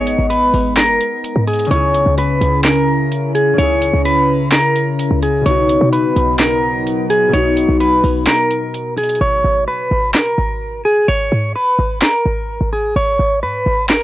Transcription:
Already playing: 808-style bass G#1, ambient pad G#3 B3 D#4, harp G#3 B3 G#4 D#5, clean electric guitar C#5
0.07 closed hi-hat
0.19 808-style bass G#1
0.30 clean electric guitar B4, closed hi-hat
0.54 808-style bass G#1, open hi-hat
0.77 clean electric guitar A#4, snare, clap, closed hi-hat
0.89 808-style bass F#1
1.01 closed hi-hat
1.24 closed hi-hat
1.36 808-style bass G#2
1.47 clean electric guitar G#4, closed hi-hat
1.53 closed hi-hat
1.59 closed hi-hat
1.65 harp C#3, closed hi-hat
1.70 808-style bass C#2, ambient pad C#3 C#4 E4 G#4, harp C#4 E4, clean electric guitar C#5, closed hi-hat
1.76 harp G#4
1.94 closed hi-hat
2.06 808-style bass C#2
2.18 clean electric guitar B4, closed hi-hat
2.41 808-style bass C#2, closed hi-hat
2.64 clean electric guitar A#4, snare, clap, closed hi-hat
3.12 closed hi-hat
3.35 clean electric guitar G#4, closed hi-hat
3.54 harp C#3 C#4
3.58 808-style bass C#2, harp E4, clean electric guitar C#5, ambient pad A#5, closed hi-hat
3.63 harp G#4
3.82 closed hi-hat
3.94 808-style bass C#2
4.05 clean electric guitar B4, closed hi-hat
4.52 clean electric guitar A#4, snare, clap, closed hi-hat
4.76 closed hi-hat
4.99 closed hi-hat
5.11 808-style bass C#2
5.23 clean electric guitar G#4, closed hi-hat
5.41 harp B2 B3
5.46 808-style bass B1, ambient pad F#3 B3 D#4, harp D#4, clean electric guitar C#5, closed hi-hat
5.50 harp F#4
5.69 closed hi-hat
5.81 808-style bass B2
5.93 clean electric guitar B4, closed hi-hat
6.16 808-style bass B1, closed hi-hat
6.40 clean electric guitar A#4, snare, clap, closed hi-hat
6.87 closed hi-hat
7.10 clean electric guitar G#4, closed hi-hat
7.28 harp B2 B3
7.33 808-style bass B1, harp D#4, clean electric guitar C#5, closed hi-hat
7.38 harp F#4
7.57 closed hi-hat
7.69 808-style bass B1
7.80 clean electric guitar B4, closed hi-hat
8.04 808-style bass B1, open hi-hat
8.27 clean electric guitar A#4, snare, clap, closed hi-hat
8.51 closed hi-hat
8.74 closed hi-hat
8.97 clean electric guitar G#4, closed hi-hat
9.03 closed hi-hat
9.09 closed hi-hat
9.15 closed hi-hat
9.21 808-style bass G#1, clean electric guitar C#5
9.44 808-style bass G#1
9.68 clean electric guitar B4
9.91 808-style bass G#1
10.14 clean electric guitar A#4, snare, clap
10.38 808-style bass G#1
10.85 clean electric guitar G#4
11.08 808-style bass G#1, clean electric guitar C#5
11.32 808-style bass G#2
11.56 clean electric guitar B4
11.79 808-style bass G#1
12.02 clean electric guitar A#4, snare, clap
12.26 808-style bass G#1
12.61 808-style bass G#1
12.73 clean electric guitar G#4
12.96 808-style bass G#1, clean electric guitar C#5
13.19 808-style bass G#1
13.43 808-style bass G#2, clean electric guitar B4
13.66 808-style bass G#1
13.90 clean electric guitar A#4, snare, clap

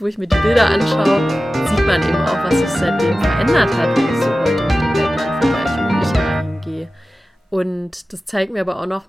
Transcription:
0.32 picked electric bass D#2, clean electric guitar D#2 G4 D5, kick, closed hi-hat
0.56 clean electric guitar D4 A#4, closed hi-hat
0.69 clean electric guitar G4
0.80 clean electric guitar D#3 A#4, picked electric bass D#3, closed hi-hat
0.92 clean electric guitar C5
1.05 clean electric guitar A#3 G4, snare, closed hi-hat
1.17 picked electric bass D#3, clean electric guitar A#4
1.29 clean electric guitar A#2 C5, closed hi-hat
1.54 picked electric bass C3, clean electric guitar D4 A#4, closed hi-hat
1.66 picked electric bass D#2, clean electric guitar D5
1.77 clean electric guitar D#2 G4, kick, closed hi-hat
1.90 clean electric guitar A#4
2.02 picked electric bass D#2, clean electric guitar D4 G4, closed hi-hat
2.14 clean electric guitar D5
2.26 clean electric guitar D#3 D#5, closed hi-hat
2.50 picked electric bass A#1, clean electric guitar F2 A#4, snare, closed hi-hat
2.63 clean electric guitar D5
2.74 picked electric bass D#2, clean electric guitar G2 F5, closed hi-hat
2.88 picked electric bass G2, clean electric guitar F5
2.98 clean electric guitar G#2 A#4, closed hi-hat
3.12 clean electric guitar C5
3.21 picked electric bass A#1, clean electric guitar A#2 D#3 G#3 A#3 D#4 D#5, kick, closed hi-hat
3.48 clean electric guitar A#3 A#4, closed hi-hat
3.60 clean electric guitar G4
3.72 picked electric bass A#2, clean electric guitar D#3 A#4, closed hi-hat
3.84 clean electric guitar C5
3.96 clean electric guitar A#2 G4, snare, closed hi-hat
4.09 picked electric bass A#2, clean electric guitar A#4
4.21 clean electric guitar C3 C5, closed hi-hat
4.45 picked electric bass G2, clean electric guitar D3 A#4, closed hi-hat
4.58 picked electric bass A#1, clean electric guitar D5
4.69 clean electric guitar D#2 G4, picked electric bass D#2, kick, closed hi-hat
4.82 clean electric guitar A#4
4.94 picked electric bass D#2, clean electric guitar D4 G4, closed hi-hat
5.05 clean electric guitar D5
5.17 clean electric guitar D#3 D#5, closed hi-hat
5.42 picked electric bass A#1, clean electric guitar A#3 A#4, snare, closed hi-hat
5.54 clean electric guitar D5
5.66 picked electric bass D#2, clean electric guitar A#2 F5, closed hi-hat
5.78 picked electric bass G2, clean electric guitar F5
5.90 clean electric guitar D4 A#4, high tom
6.02 clean electric guitar C5, floor tom
6.14 picked electric bass D#2, clean electric guitar D#2 D#3 A#3 D#5, kick, china
6.19 clean electric guitar D4 G4

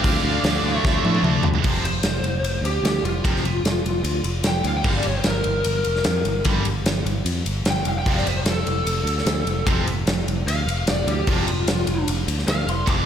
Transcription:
Already playing: distorted electric guitar D3 A3 D4, lead electric guitar D5 F5
0.03 picked electric bass D2, kick, open hi-hat
0.23 picked electric bass D2
0.44 picked electric bass D2, snare, open hi-hat
0.63 picked electric bass D2, overdriven electric guitar A3 D4
0.68 overdriven electric guitar D3
0.73 lead electric guitar C#5 E5
0.84 picked electric bass D2, distorted electric guitar D3 A3, kick, snare
0.89 distorted electric guitar D4
1.04 picked electric bass A2, distorted electric guitar D3 A3 D4, high tom
1.15 high tom
1.22 picked electric bass D2, mid tom
1.43 picked electric bass D2, floor tom
1.54 floor tom
1.64 picked electric bass F1, distorted electric guitar F2 C3 F3, kick, crash
1.82 picked electric bass F1, lead electric guitar C5, ride
2.03 picked electric bass F1, snare, ride
2.22 picked electric bass F1, ride
2.42 picked electric bass F1, ride
2.61 picked electric bass D2, ride
2.66 lead electric guitar G4
2.82 picked electric bass D2, lead electric guitar G4, snare, ride
3.03 picked electric bass F1, lead electric guitar F4, ride
3.24 picked electric bass F1, distorted electric guitar F2 C3 F3, kick, ride
3.36 snare
3.44 picked electric bass F1, ride
3.64 picked electric bass F1, snare, ride
3.84 picked electric bass F1, ride
4.04 picked electric bass D2, ride
4.24 picked electric bass F1, ride
4.43 picked electric bass F1, snare, ride
4.47 lead electric guitar G5
4.64 picked electric bass D2, lead electric guitar F5, ride
4.76 lead electric guitar G5
4.84 picked electric bass G1, distorted electric guitar G2 D3 G3, lead electric guitar F5, kick, crash
4.97 lead electric guitar D5
5.03 picked electric bass G1, ride
5.07 lead electric guitar C#5
5.17 lead electric guitar C5
5.24 picked electric bass G1, lead electric guitar A#4, snare, ride
5.44 picked electric bass G1, ride
5.64 picked electric bass G1, ride
5.84 picked electric bass F1, ride
5.96 snare
6.04 picked electric bass F2, snare, ride
6.25 picked electric bass G1, ride
6.44 picked electric bass G1, distorted electric guitar G2 D3 G3, kick, ride
6.65 picked electric bass G1, ride
6.84 picked electric bass G1, snare, ride
7.04 picked electric bass G1, ride
7.25 picked electric bass F2, ride
7.46 picked electric bass G1, ride
7.64 picked electric bass G1, snare, ride
7.70 lead electric guitar G5
7.85 picked electric bass F1, lead electric guitar F5, ride
7.99 lead electric guitar G5
8.05 picked electric bass F1, distorted electric guitar F2 C3, lead electric guitar F5, kick, crash
8.09 distorted electric guitar F3
8.16 lead electric guitar D5, snare
8.26 picked electric bass F1, lead electric guitar C5, ride
8.39 lead electric guitar C5
8.45 picked electric bass F1, snare, ride
8.51 lead electric guitar A4
8.67 picked electric bass F1, ride
8.85 picked electric bass F1, ride
9.04 picked electric bass D2, ride
9.18 snare
9.25 picked electric bass D2, snare, ride
9.45 picked electric bass F1, ride
9.66 picked electric bass F1, distorted electric guitar F2 C3 F3, kick, ride
9.86 picked electric bass F1, ride
10.06 picked electric bass F1, snare, ride
10.27 picked electric bass F1, ride
10.46 picked electric bass D2, lead electric guitar F5, ride
10.66 picked electric bass F1, ride
10.86 picked electric bass F1, lead electric guitar D5, snare, ride
11.06 picked electric bass D2, lead electric guitar G4, ride
11.27 picked electric bass F1, distorted electric guitar F2 C3 F3, lead electric guitar F4, kick, crash
11.47 picked electric bass F1, ride
11.66 picked electric bass F1, snare, ride
11.87 picked electric bass F1, ride
12.08 picked electric bass F1, ride
12.27 picked electric bass D2, ride
12.39 snare
12.47 picked electric bass D2, lead electric guitar F5, snare, ride
12.67 picked electric bass F1, lead electric guitar C6, ride
12.86 picked electric bass F1, distorted electric guitar F2 C3 F3, lead electric guitar D6, kick, ride

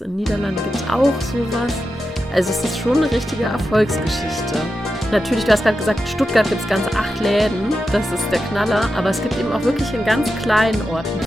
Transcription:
0.24 fingered electric bass D#2, grand piano D#3, tonewheel organ F3 A#3 C4 D#4 G4, string section F5 G5 C6 D#6, kick, closed hi-hat
0.56 fingered electric bass D2, grand piano D#4 F4 G4 C5, closed hi-hat
0.73 fingered electric bass D#2, snare, closed hi-hat
1.04 grand piano D#4 F4 G4 C5, closed hi-hat
1.19 fingered electric bass C2, grand piano C3, tonewheel organ E3 G#4, string section A#5 E6, kick, closed hi-hat
1.51 grand piano E4 G#4 A#4 C5, snare, closed hi-hat
1.69 fingered electric bass E1, grand piano A#4 E5, kick, snare, closed hi-hat
1.99 grand piano A#4 D#5, closed hi-hat
2.15 fingered electric bass F1, tonewheel organ F3 G#3 A#3 G4, string section G5 A#5 D#6, kick, closed hi-hat
2.46 fingered electric bass G#1, grand piano D#4 G4 G#4 A#4, closed hi-hat
2.63 fingered electric bass A#1, snare, closed hi-hat
2.95 grand piano D#4 G4 G#4 A#4, closed hi-hat
3.04 snare
3.12 fingered electric bass G1, kick, snare
3.27 snare
3.42 grand piano D#4 G4 G#4 C5, high tom
3.51 high tom
3.59 fingered electric bass D2, kick, mid tom
3.75 mid tom
3.89 grand piano D#4 G4 G#4 A#4, saxophone section D#4, electric slide guitar D#4, floor tom
3.98 floor tom
4.06 fingered electric bass D#2, grand piano D#3, saxophone section A#3 C4 F4, electric slide guitar F4, tonewheel organ G4 D#5 F5 C6, kick, crash
4.37 fingered electric bass C2, grand piano D#4 F4 G4 C5, closed hi-hat
4.54 fingered electric bass A#1, saxophone section A#3 C4 G4, electric slide guitar G4, snare, closed hi-hat
4.84 grand piano D#4 F4 G4 C5, electric slide guitar F4, closed hi-hat
4.94 snare
5.01 fingered electric bass C2, grand piano C3, saxophone section G#3 A#3 E4, electric slide guitar E4, tonewheel organ A#4 D#5 G#5, kick, closed hi-hat
5.32 grand piano C4 E4 G#4 A#4, electric slide guitar E4, closed hi-hat
5.50 fingered electric bass E1, saxophone section G#3 A#3 D#4, electric slide guitar D#4, kick, snare, closed hi-hat
5.80 grand piano C4 E4 G#4 C5, closed hi-hat
5.97 fingered electric bass F1, saxophone section G#3 A#3 F4, electric slide guitar F4, tonewheel organ D#5 G5, kick, closed hi-hat
6.28 fingered electric bass G1, grand piano D#4 G4 G#4 A#4, closed hi-hat
6.45 fingered electric bass A#1, snare, closed hi-hat
6.75 grand piano D#4 G4 G#4 A#4, closed hi-hat
6.92 fingered electric bass C2, kick, closed hi-hat
7.23 grand piano D#4 G4 G#4 A#4, snare, closed hi-hat
7.40 fingered electric bass B1, kick, snare, closed hi-hat
7.71 grand piano D#4 G4 G#4 C5, saxophone section D#4, electric slide guitar D#4, closed hi-hat
7.87 fingered electric bass C2, grand piano C3, saxophone section A#3 D4 F4, electric slide guitar F4, tonewheel organ C5 D5 A#5, kick, closed hi-hat
8.17 fingered electric bass A#1, grand piano C4 D4 D#4 A#4, closed hi-hat
8.34 fingered electric bass G1, saxophone section A#3 D#4 G4, electric slide guitar G4, snare, closed hi-hat
8.66 grand piano C4 D4 D#4 G4, closed hi-hat
8.75 snare
8.82 fingered electric bass A#1, saxophone section G3 A#3 D#4, electric slide guitar D#4, kick, closed hi-hat
9.14 grand piano C4 D4 D#4 A#4, snare, closed hi-hat
9.31 fingered electric bass A1, saxophone section G3 A#3 D4, electric slide guitar D4, kick, snare, closed hi-hat
9.62 grand piano C4 D4 D#4 A#4, closed hi-hat
9.78 fingered electric bass A#1, grand piano A#2, saxophone section A#3 F4, electric slide guitar F4, tonewheel organ A#4 D#5 G5, kick, closed hi-hat
10.09 fingered electric bass G#1, grand piano A#3 D#4 G4 A#4, closed hi-hat
10.26 fingered electric bass G1, snare, closed hi-hat
10.57 grand piano A#3 D#4 G4 A#4, closed hi-hat
10.73 fingered electric bass A#1, grand piano A#2, tonewheel organ D5 F5 G#5, kick, closed hi-hat
11.04 fingered electric bass G#1, grand piano D4 F4 G#4 A#4, snare, closed hi-hat
11.19 fingered electric bass D2, electric slide guitar E4, kick, snare, closed hi-hat

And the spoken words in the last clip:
in den Niederlanden gibt es auch sowas. Also es ist schon eine richtige Erfolgsgeschichte. Natürlich, du hast gerade gesagt, in Stuttgart gibt es ganze acht Läden. Das ist der Knaller. Aber es gibt eben auch wirklich in ganz kleinen Orten